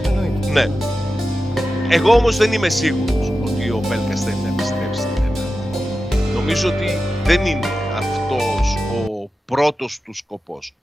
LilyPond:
<<
  \new Staff \with { instrumentName = "Electric slide guitar" } { \time 4/4 \key f \mixolydian \tempo 4 = 79 r1 | r1 | r8 d''4 d''8 f''8 g''8 a''4 | }
  \new Staff \with { instrumentName = "Felt piano" } { \time 4/4 \key f \mixolydian c''4 d''4 c''8 a'4 bes'8 | a'4 c''4 ees''8 d''4 c''8 | a'4 c''4 bes'8 a'4 bes'8 | }
  \new Staff \with { instrumentName = "Clean electric guitar" } { \time 4/4 \key f \mixolydian g8 c'8 a'8 f'8 c'8 a'8 c'8 f'8 | g8 c'8 a'8 f'8 c'8 a'8 c'8 f'8 | g4 d'8 g'8 d''8 d'8 d''8 g'8 | }
  \new Staff \with { instrumentName = "Ambient pad" } { \time 4/4 \key f \mixolydian << { f'1 | ees'1 | g'1 | } \\ { <c g c'>1~ | <c g c'>1 | <d g>1 | } >> }
  \new Staff \with { instrumentName = "Picked electric bass" } { \clef bass \time 4/4 \key f \mixolydian g,,1 | g,,1 | g,,1 | }
  \new DrumStaff \with { instrumentName = "Drums" } \drummode { \time 4/4 <hh bd>8 hh8 hh8 hh8 <hh ss>8 hh16 bd16 hh8 hh8 | <hh bd>8 hh8 hh8 hh8 <hh ss>8 hh16 bd16 hh8 hh8 | <cymc bd>8 hh8 hh8 <hh bd>8 <hh ss>8 hh8 hh16 bd16 hh8 | }
>>